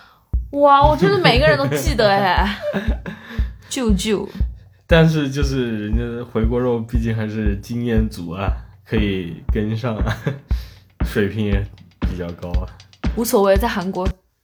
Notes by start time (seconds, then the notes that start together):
0.34 kick, closed hi-hat
0.47 closed hi-hat
0.59 closed hi-hat
0.73 closed hi-hat
0.84 kick, closed hi-hat
0.98 closed hi-hat
1.10 closed hi-hat
1.24 closed hi-hat
1.36 kick, closed hi-hat
1.49 closed hi-hat
1.61 closed hi-hat
1.75 closed hi-hat
1.86 kick, closed hi-hat
2.00 closed hi-hat
2.12 closed hi-hat
2.25 closed hi-hat
2.37 kick, closed hi-hat
2.51 closed hi-hat
2.63 closed hi-hat
2.76 closed hi-hat
2.88 kick, closed hi-hat
3.01 closed hi-hat
3.13 closed hi-hat
3.27 closed hi-hat
3.39 kick, closed hi-hat
3.52 closed hi-hat
3.64 closed hi-hat
3.78 closed hi-hat
3.89 kick, closed hi-hat
4.03 closed hi-hat
4.15 closed hi-hat
4.29 closed hi-hat
4.40 kick, closed hi-hat
4.54 closed hi-hat
4.66 closed hi-hat
4.79 closed hi-hat
4.91 kick, closed hi-hat
5.05 closed hi-hat
5.17 closed hi-hat
5.30 closed hi-hat
5.42 kick, closed hi-hat
5.56 closed hi-hat
5.67 closed hi-hat
5.81 closed hi-hat
5.93 kick, closed hi-hat
6.07 closed hi-hat
6.19 closed hi-hat
6.32 closed hi-hat
6.44 kick, closed hi-hat
6.57 closed hi-hat
6.69 closed hi-hat
6.83 closed hi-hat
6.95 kick, closed hi-hat
7.08 closed hi-hat
7.20 closed hi-hat
7.34 closed hi-hat
7.45 kick, closed hi-hat
7.59 closed hi-hat
7.71 closed hi-hat
7.84 closed hi-hat
7.96 kick, closed hi-hat
8.10 closed hi-hat
8.22 closed hi-hat
8.35 closed hi-hat
8.47 kick, closed hi-hat
8.61 closed hi-hat
8.73 closed hi-hat
8.86 closed hi-hat
8.98 kick, snare, closed hi-hat
9.11 closed hi-hat
9.23 closed hi-hat
9.37 closed hi-hat
9.49 kick, closed hi-hat
9.62 closed hi-hat
9.74 closed hi-hat
9.88 closed hi-hat
9.99 kick, snare, closed hi-hat
10.13 closed hi-hat
10.25 closed hi-hat
10.39 closed hi-hat
10.51 kick, closed hi-hat
10.64 closed hi-hat
10.76 closed hi-hat
10.90 closed hi-hat
11.01 kick, snare, closed hi-hat
11.15 closed hi-hat
11.27 closed hi-hat
11.41 closed hi-hat
11.52 kick, closed hi-hat
11.66 closed hi-hat
11.78 closed hi-hat
11.91 closed hi-hat
12.03 kick, snare, closed hi-hat
12.17 closed hi-hat
12.29 closed hi-hat
12.42 closed hi-hat
12.54 kick, closed hi-hat
12.68 closed hi-hat
12.80 closed hi-hat
12.93 closed hi-hat
13.04 kick, snare, closed hi-hat
13.19 closed hi-hat
13.31 closed hi-hat
13.44 closed hi-hat
13.56 kick, closed hi-hat
13.70 closed hi-hat
13.81 closed hi-hat
13.95 closed hi-hat
14.06 kick, snare, closed hi-hat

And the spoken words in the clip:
嗯，哇，我真的每个人都记得哎，舅舅，但是就是人家回锅肉毕竟还是经验足啊，可以跟上啊，水平也比较高啊。无所谓，在韩国